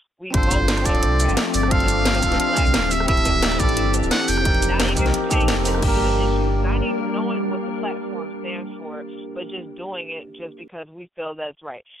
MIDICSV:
0, 0, Header, 1, 6, 480
1, 0, Start_track
1, 0, Key_signature, -2, "minor"
1, 0, Tempo, 342857
1, 477, Time_signature, 4, 2, 24, 8
1, 14952, End_track
2, 0, Start_track
2, 0, Title_t, "Muted trumpet"
2, 0, Program_c, 0, 59
2, 476, Note_on_c, 0, 72, 91
2, 1194, Note_on_c, 0, 74, 100
2, 1215, Note_off_c, 0, 72, 0
2, 1916, Note_off_c, 0, 74, 0
2, 2160, Note_on_c, 0, 74, 94
2, 2397, Note_on_c, 0, 77, 108
2, 2418, Note_off_c, 0, 74, 0
2, 3348, Note_off_c, 0, 77, 0
2, 3357, Note_on_c, 0, 77, 106
2, 4077, Note_on_c, 0, 76, 99
2, 4098, Note_off_c, 0, 77, 0
2, 4307, Note_off_c, 0, 76, 0
2, 4316, Note_on_c, 0, 76, 111
2, 5033, Note_on_c, 0, 74, 108
2, 5054, Note_off_c, 0, 76, 0
2, 5515, Note_off_c, 0, 74, 0
2, 5753, Note_on_c, 0, 78, 108
2, 5993, Note_on_c, 0, 79, 111
2, 6014, Note_off_c, 0, 78, 0
2, 6715, Note_off_c, 0, 79, 0
2, 14952, End_track
3, 0, Start_track
3, 0, Title_t, "Tine electric piano"
3, 0, Program_c, 1, 4
3, 427, Note_on_c, 1, 60, 77
3, 458, Note_on_c, 1, 62, 72
3, 491, Note_on_c, 1, 65, 72
3, 525, Note_on_c, 1, 69, 86
3, 705, Control_c, 1, 64, 127
3, 1129, Note_off_c, 1, 60, 0
3, 1146, Note_on_c, 1, 60, 75
3, 1161, Note_off_c, 1, 62, 0
3, 1177, Note_off_c, 1, 65, 0
3, 1178, Note_on_c, 1, 62, 72
3, 1194, Note_off_c, 1, 69, 0
3, 1212, Note_on_c, 1, 65, 69
3, 1245, Note_on_c, 1, 69, 84
3, 2332, Note_off_c, 1, 60, 0
3, 2349, Note_on_c, 1, 60, 79
3, 2361, Note_off_c, 1, 62, 0
3, 2377, Note_off_c, 1, 65, 0
3, 2380, Note_on_c, 1, 62, 72
3, 2394, Note_off_c, 1, 69, 0
3, 2413, Note_on_c, 1, 65, 70
3, 2447, Note_on_c, 1, 69, 87
3, 3052, Note_off_c, 1, 60, 0
3, 3069, Note_on_c, 1, 60, 75
3, 3082, Note_off_c, 1, 62, 0
3, 3098, Note_off_c, 1, 65, 0
3, 3101, Note_on_c, 1, 62, 71
3, 3115, Note_off_c, 1, 69, 0
3, 3134, Note_on_c, 1, 65, 70
3, 3167, Note_on_c, 1, 69, 84
3, 4039, Note_off_c, 1, 60, 0
3, 4056, Note_off_c, 1, 62, 0
3, 4072, Note_off_c, 1, 65, 0
3, 4088, Note_off_c, 1, 69, 0
3, 4092, Control_c, 1, 64, 0
3, 4264, Note_on_c, 1, 60, 80
3, 4297, Note_on_c, 1, 64, 75
3, 4330, Note_on_c, 1, 67, 71
3, 4362, Note_on_c, 1, 69, 90
3, 4364, Control_c, 1, 64, 127
3, 4969, Note_off_c, 1, 60, 0
3, 4985, Note_on_c, 1, 60, 78
3, 5000, Note_off_c, 1, 64, 0
3, 5016, Note_off_c, 1, 67, 0
3, 5018, Note_on_c, 1, 64, 69
3, 5033, Note_off_c, 1, 69, 0
3, 5051, Note_on_c, 1, 67, 71
3, 5084, Note_on_c, 1, 69, 84
3, 6170, Note_off_c, 1, 60, 0
3, 6186, Note_on_c, 1, 60, 81
3, 6201, Note_off_c, 1, 64, 0
3, 6217, Note_off_c, 1, 67, 0
3, 6219, Note_on_c, 1, 63, 74
3, 6233, Note_off_c, 1, 69, 0
3, 6252, Note_on_c, 1, 67, 73
3, 6256, Control_c, 1, 64, 0
3, 6283, Note_on_c, 1, 70, 88
3, 6487, Control_c, 1, 64, 127
3, 6905, Note_off_c, 1, 60, 0
3, 6921, Note_off_c, 1, 63, 0
3, 6930, Note_on_c, 1, 60, 80
3, 6937, Note_off_c, 1, 67, 0
3, 6946, Note_on_c, 1, 63, 71
3, 6953, Note_off_c, 1, 70, 0
3, 6962, Note_on_c, 1, 67, 73
3, 6980, Note_on_c, 1, 70, 84
3, 7397, Note_off_c, 1, 60, 0
3, 7409, Note_off_c, 1, 63, 0
3, 7414, Note_on_c, 1, 60, 85
3, 7417, Note_off_c, 1, 67, 0
3, 7426, Note_off_c, 1, 70, 0
3, 7429, Note_on_c, 1, 63, 77
3, 7446, Note_on_c, 1, 67, 75
3, 7463, Note_on_c, 1, 69, 94
3, 7875, Note_off_c, 1, 60, 0
3, 7886, Note_off_c, 1, 63, 0
3, 7892, Note_on_c, 1, 60, 72
3, 7895, Note_off_c, 1, 67, 0
3, 7903, Note_off_c, 1, 69, 0
3, 7909, Note_on_c, 1, 63, 68
3, 7924, Note_on_c, 1, 67, 67
3, 7941, Note_on_c, 1, 72, 82
3, 8087, Note_on_c, 1, 58, 88
3, 8117, Note_off_c, 1, 60, 0
3, 8126, Note_off_c, 1, 63, 0
3, 8134, Note_off_c, 1, 67, 0
3, 8134, Note_on_c, 1, 62, 78
3, 8142, Note_off_c, 1, 72, 0
3, 8174, Control_c, 1, 64, 0
3, 8184, Note_on_c, 1, 67, 81
3, 8233, Note_on_c, 1, 70, 99
3, 8432, Control_c, 1, 64, 127
3, 12697, Note_off_c, 1, 58, 0
3, 12744, Note_off_c, 1, 62, 0
3, 12794, Note_off_c, 1, 67, 0
3, 12843, Note_off_c, 1, 70, 0
3, 14952, End_track
4, 0, Start_track
4, 0, Title_t, "Ambient pad"
4, 0, Program_c, 2, 92
4, 475, Note_on_c, 2, 60, 78
4, 475, Note_on_c, 2, 67, 95
4, 476, Note_on_c, 2, 53, 84
4, 476, Note_on_c, 2, 57, 77
4, 4040, Note_off_c, 2, 53, 0
4, 4040, Note_off_c, 2, 60, 0
4, 4041, Note_off_c, 2, 57, 0
4, 4075, Note_on_c, 2, 60, 76
4, 4075, Note_on_c, 2, 62, 78
4, 4076, Note_on_c, 2, 52, 84
4, 6214, Note_off_c, 2, 60, 0
4, 6214, Note_off_c, 2, 62, 0
4, 6215, Note_off_c, 2, 52, 0
4, 6235, Note_on_c, 2, 58, 80
4, 6235, Note_on_c, 2, 63, 80
4, 6237, Note_on_c, 2, 53, 82
4, 8100, Note_off_c, 2, 67, 0
4, 8137, Note_off_c, 2, 58, 0
4, 8137, Note_off_c, 2, 63, 0
4, 8138, Note_off_c, 2, 53, 0
4, 8152, Note_on_c, 2, 62, 81
4, 8153, Note_on_c, 2, 55, 90
4, 8153, Note_on_c, 2, 70, 98
4, 8154, Note_on_c, 2, 58, 81
4, 12762, Note_off_c, 2, 62, 0
4, 12763, Note_off_c, 2, 70, 0
4, 12764, Note_off_c, 2, 55, 0
4, 12764, Note_off_c, 2, 58, 0
4, 14952, End_track
5, 0, Start_track
5, 0, Title_t, "Sub bass"
5, 0, Program_c, 3, 38
5, 476, Note_on_c, 3, 31, 101
5, 1179, Note_off_c, 3, 31, 0
5, 1197, Note_on_c, 3, 26, 91
5, 1438, Note_on_c, 3, 36, 103
5, 1459, Note_off_c, 3, 26, 0
5, 1785, Note_off_c, 3, 36, 0
5, 1805, Note_on_c, 3, 31, 86
5, 1906, Note_off_c, 3, 31, 0
5, 2157, Note_on_c, 3, 31, 102
5, 3099, Note_off_c, 3, 31, 0
5, 3117, Note_on_c, 3, 26, 93
5, 3335, Note_off_c, 3, 26, 0
5, 3725, Note_on_c, 3, 36, 105
5, 3838, Note_on_c, 3, 26, 86
5, 3859, Note_off_c, 3, 36, 0
5, 4299, Note_off_c, 3, 26, 0
5, 4317, Note_on_c, 3, 26, 100
5, 5019, Note_off_c, 3, 26, 0
5, 5037, Note_on_c, 3, 33, 92
5, 5276, Note_on_c, 3, 31, 106
5, 5297, Note_off_c, 3, 33, 0
5, 5624, Note_off_c, 3, 31, 0
5, 5643, Note_on_c, 3, 26, 88
5, 5745, Note_off_c, 3, 26, 0
5, 5996, Note_on_c, 3, 29, 106
5, 6939, Note_off_c, 3, 29, 0
5, 6956, Note_on_c, 3, 36, 91
5, 7174, Note_off_c, 3, 36, 0
5, 7565, Note_on_c, 3, 34, 102
5, 7678, Note_on_c, 3, 29, 85
5, 7699, Note_off_c, 3, 34, 0
5, 8139, Note_off_c, 3, 29, 0
5, 8157, Note_on_c, 3, 31, 95
5, 9541, Note_off_c, 3, 31, 0
5, 14952, End_track
6, 0, Start_track
6, 0, Title_t, "Drums"
6, 475, Note_on_c, 9, 42, 96
6, 476, Note_on_c, 9, 36, 112
6, 604, Note_off_c, 9, 42, 0
6, 604, Note_on_c, 9, 42, 40
6, 616, Note_off_c, 9, 36, 0
6, 715, Note_off_c, 9, 42, 0
6, 715, Note_on_c, 9, 42, 68
6, 715, Note_on_c, 9, 82, 59
6, 717, Note_on_c, 9, 36, 60
6, 855, Note_off_c, 9, 42, 0
6, 855, Note_off_c, 9, 82, 0
6, 857, Note_off_c, 9, 36, 0
6, 955, Note_on_c, 9, 38, 117
6, 955, Note_on_c, 9, 42, 97
6, 1085, Note_off_c, 9, 42, 0
6, 1085, Note_on_c, 9, 37, 52
6, 1085, Note_on_c, 9, 42, 39
6, 1095, Note_off_c, 9, 38, 0
6, 1197, Note_off_c, 9, 42, 0
6, 1197, Note_on_c, 9, 36, 108
6, 1197, Note_on_c, 9, 42, 71
6, 1197, Note_on_c, 9, 82, 61
6, 1225, Note_off_c, 9, 37, 0
6, 1326, Note_off_c, 9, 42, 0
6, 1326, Note_on_c, 9, 42, 37
6, 1337, Note_off_c, 9, 36, 0
6, 1337, Note_off_c, 9, 82, 0
6, 1437, Note_off_c, 9, 42, 0
6, 1437, Note_on_c, 9, 42, 94
6, 1577, Note_off_c, 9, 42, 0
6, 1677, Note_on_c, 9, 42, 66
6, 1677, Note_on_c, 9, 82, 59
6, 1805, Note_off_c, 9, 82, 0
6, 1805, Note_on_c, 9, 82, 27
6, 1817, Note_off_c, 9, 42, 0
6, 1917, Note_on_c, 9, 38, 116
6, 1917, Note_on_c, 9, 42, 95
6, 1945, Note_off_c, 9, 82, 0
6, 2057, Note_off_c, 9, 38, 0
6, 2057, Note_off_c, 9, 42, 0
6, 2157, Note_on_c, 9, 46, 78
6, 2157, Note_on_c, 9, 82, 61
6, 2285, Note_on_c, 9, 37, 49
6, 2297, Note_off_c, 9, 46, 0
6, 2297, Note_off_c, 9, 82, 0
6, 2397, Note_on_c, 9, 36, 118
6, 2397, Note_on_c, 9, 42, 93
6, 2425, Note_off_c, 9, 37, 0
6, 2525, Note_off_c, 9, 42, 0
6, 2525, Note_on_c, 9, 42, 39
6, 2537, Note_off_c, 9, 36, 0
6, 2637, Note_off_c, 9, 42, 0
6, 2637, Note_on_c, 9, 42, 66
6, 2637, Note_on_c, 9, 82, 58
6, 2777, Note_off_c, 9, 42, 0
6, 2777, Note_off_c, 9, 82, 0
6, 2876, Note_on_c, 9, 38, 126
6, 2876, Note_on_c, 9, 42, 93
6, 3006, Note_off_c, 9, 42, 0
6, 3006, Note_on_c, 9, 37, 52
6, 3006, Note_on_c, 9, 42, 39
6, 3016, Note_off_c, 9, 38, 0
6, 3116, Note_off_c, 9, 42, 0
6, 3116, Note_on_c, 9, 42, 68
6, 3116, Note_on_c, 9, 82, 58
6, 3117, Note_on_c, 9, 36, 64
6, 3146, Note_off_c, 9, 37, 0
6, 3245, Note_off_c, 9, 42, 0
6, 3245, Note_on_c, 9, 38, 36
6, 3245, Note_on_c, 9, 42, 36
6, 3256, Note_off_c, 9, 82, 0
6, 3257, Note_off_c, 9, 36, 0
6, 3356, Note_off_c, 9, 42, 0
6, 3356, Note_on_c, 9, 42, 93
6, 3385, Note_off_c, 9, 38, 0
6, 3496, Note_off_c, 9, 42, 0
6, 3596, Note_on_c, 9, 42, 67
6, 3596, Note_on_c, 9, 82, 58
6, 3597, Note_on_c, 9, 36, 114
6, 3725, Note_off_c, 9, 82, 0
6, 3725, Note_on_c, 9, 82, 26
6, 3736, Note_off_c, 9, 42, 0
6, 3737, Note_off_c, 9, 36, 0
6, 3835, Note_on_c, 9, 38, 122
6, 3835, Note_on_c, 9, 42, 91
6, 3865, Note_off_c, 9, 82, 0
6, 3975, Note_off_c, 9, 38, 0
6, 3975, Note_off_c, 9, 42, 0
6, 4075, Note_on_c, 9, 46, 83
6, 4075, Note_on_c, 9, 82, 59
6, 4204, Note_on_c, 9, 37, 51
6, 4215, Note_off_c, 9, 46, 0
6, 4215, Note_off_c, 9, 82, 0
6, 4315, Note_on_c, 9, 42, 88
6, 4317, Note_on_c, 9, 36, 123
6, 4344, Note_off_c, 9, 37, 0
6, 4443, Note_off_c, 9, 42, 0
6, 4443, Note_on_c, 9, 42, 38
6, 4457, Note_off_c, 9, 36, 0
6, 4555, Note_off_c, 9, 42, 0
6, 4555, Note_on_c, 9, 42, 65
6, 4555, Note_on_c, 9, 82, 58
6, 4557, Note_on_c, 9, 36, 65
6, 4695, Note_off_c, 9, 42, 0
6, 4695, Note_off_c, 9, 82, 0
6, 4697, Note_off_c, 9, 36, 0
6, 4795, Note_on_c, 9, 38, 127
6, 4795, Note_on_c, 9, 42, 94
6, 4924, Note_off_c, 9, 42, 0
6, 4924, Note_on_c, 9, 37, 51
6, 4924, Note_on_c, 9, 42, 37
6, 4935, Note_off_c, 9, 38, 0
6, 5036, Note_off_c, 9, 42, 0
6, 5036, Note_on_c, 9, 42, 65
6, 5036, Note_on_c, 9, 82, 56
6, 5037, Note_on_c, 9, 36, 108
6, 5064, Note_off_c, 9, 37, 0
6, 5163, Note_off_c, 9, 42, 0
6, 5163, Note_on_c, 9, 42, 36
6, 5176, Note_off_c, 9, 82, 0
6, 5177, Note_off_c, 9, 36, 0
6, 5275, Note_off_c, 9, 42, 0
6, 5275, Note_on_c, 9, 42, 89
6, 5415, Note_off_c, 9, 42, 0
6, 5515, Note_on_c, 9, 42, 65
6, 5515, Note_on_c, 9, 82, 56
6, 5645, Note_off_c, 9, 82, 0
6, 5645, Note_on_c, 9, 82, 26
6, 5655, Note_off_c, 9, 42, 0
6, 5755, Note_on_c, 9, 38, 127
6, 5755, Note_on_c, 9, 42, 93
6, 5785, Note_off_c, 9, 82, 0
6, 5895, Note_off_c, 9, 38, 0
6, 5895, Note_off_c, 9, 42, 0
6, 5995, Note_on_c, 9, 46, 83
6, 5995, Note_on_c, 9, 82, 58
6, 6124, Note_on_c, 9, 37, 50
6, 6135, Note_off_c, 9, 46, 0
6, 6135, Note_off_c, 9, 82, 0
6, 6235, Note_on_c, 9, 42, 88
6, 6236, Note_on_c, 9, 36, 119
6, 6264, Note_off_c, 9, 37, 0
6, 6363, Note_off_c, 9, 42, 0
6, 6363, Note_on_c, 9, 42, 36
6, 6376, Note_off_c, 9, 36, 0
6, 6474, Note_off_c, 9, 42, 0
6, 6474, Note_on_c, 9, 42, 63
6, 6474, Note_on_c, 9, 82, 58
6, 6614, Note_off_c, 9, 42, 0
6, 6614, Note_off_c, 9, 82, 0
6, 6715, Note_on_c, 9, 38, 126
6, 6715, Note_on_c, 9, 42, 90
6, 6843, Note_off_c, 9, 42, 0
6, 6843, Note_on_c, 9, 37, 50
6, 6843, Note_on_c, 9, 42, 37
6, 6855, Note_off_c, 9, 38, 0
6, 6954, Note_off_c, 9, 42, 0
6, 6954, Note_on_c, 9, 42, 63
6, 6954, Note_on_c, 9, 82, 58
6, 6957, Note_on_c, 9, 36, 65
6, 6983, Note_off_c, 9, 37, 0
6, 7081, Note_off_c, 9, 42, 0
6, 7081, Note_on_c, 9, 38, 37
6, 7081, Note_on_c, 9, 42, 34
6, 7094, Note_off_c, 9, 82, 0
6, 7097, Note_off_c, 9, 36, 0
6, 7195, Note_off_c, 9, 42, 0
6, 7195, Note_on_c, 9, 42, 86
6, 7221, Note_off_c, 9, 38, 0
6, 7335, Note_off_c, 9, 42, 0
6, 7435, Note_on_c, 9, 42, 65
6, 7435, Note_on_c, 9, 82, 57
6, 7437, Note_on_c, 9, 36, 112
6, 7563, Note_off_c, 9, 82, 0
6, 7563, Note_on_c, 9, 82, 27
6, 7575, Note_off_c, 9, 42, 0
6, 7577, Note_off_c, 9, 36, 0
6, 7674, Note_on_c, 9, 38, 124
6, 7674, Note_on_c, 9, 42, 89
6, 7703, Note_off_c, 9, 82, 0
6, 7814, Note_off_c, 9, 38, 0
6, 7814, Note_off_c, 9, 42, 0
6, 7915, Note_on_c, 9, 46, 84
6, 7915, Note_on_c, 9, 82, 60
6, 8043, Note_on_c, 9, 37, 47
6, 8055, Note_off_c, 9, 46, 0
6, 8055, Note_off_c, 9, 82, 0
6, 8155, Note_on_c, 9, 49, 86
6, 8157, Note_on_c, 9, 36, 109
6, 8183, Note_off_c, 9, 37, 0
6, 8295, Note_off_c, 9, 49, 0
6, 8297, Note_off_c, 9, 36, 0
6, 14952, End_track
0, 0, End_of_file